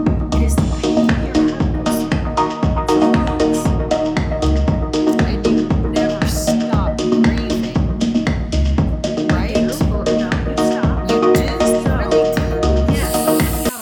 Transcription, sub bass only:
Already playing: D#1
0.32 C#2
0.58 D#1
1.35 D#1
2.63 D#1
3.40 D#1
4.42 C#2
4.68 D#1
5.45 D#1
6.73 D#1
7.50 D#1
8.52 C#2
8.78 D#1
9.55 D#1
10.83 D#1
11.60 D#1
12.63 C#2
12.88 D#1
13.65 D#1

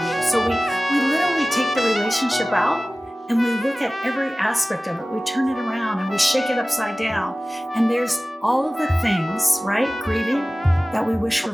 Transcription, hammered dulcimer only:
Already playing: B2 E3
0.18 B2
0.42 B3 E4 G4
0.71 F#3
0.97 A#3 C#4 F#4
1.23 C#3
1.49 A#3 C#4 F#4
1.76 E3
2.04 B3 E4 G4
2.31 B2
2.57 B3 E4 G4
2.84 B3 E4 G4
4.98 A#3 C#4 F#4
6.05 B3 D4 G4
7.12 B3 E4 G4
8.48 B3 E4 G4
9.27 A#3 C#4 F#4
10.33 G3 B3 E4

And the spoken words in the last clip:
you? So we we literally take the relationship out and we look at every aspect of it. We turn it around and we shake it upside down. And there's all of the things, right? Grieving that we wish were